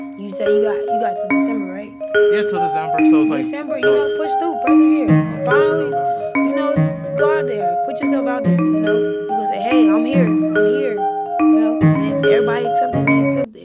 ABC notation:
X:1
M:3/4
L:1/16
Q:1/4=107
K:Ab
V:1 name="Vibraphone"
z2 d z3 f z e z3 | z2 e z3 g z f z3 | z2 e z3 g z f z3 | z2 d z3 f z e z d z |
z2 d z3 f z e z d z | z2 e z3 g z f z e z | z2 e z3 g z f z e z | z2 d z3 f z e z d z |]
V:2 name="Marimba"
z3 A z4 z D z2 | z3 A z4 z E z2 | z3 A z4 z E z2 | z3 A z4 z D z2 |
z3 A z4 z D z2 | z E z A z4 z E z2 | z E z A z4 z E z2 | z D z A z4 z D z2 |]
V:3 name="Cello" clef=bass
z12 | z12 | z12 | E, z8 z3 |
E, z8 z3 | F, z8 z3 | F, z8 z3 | E, z6 z D, z3 |]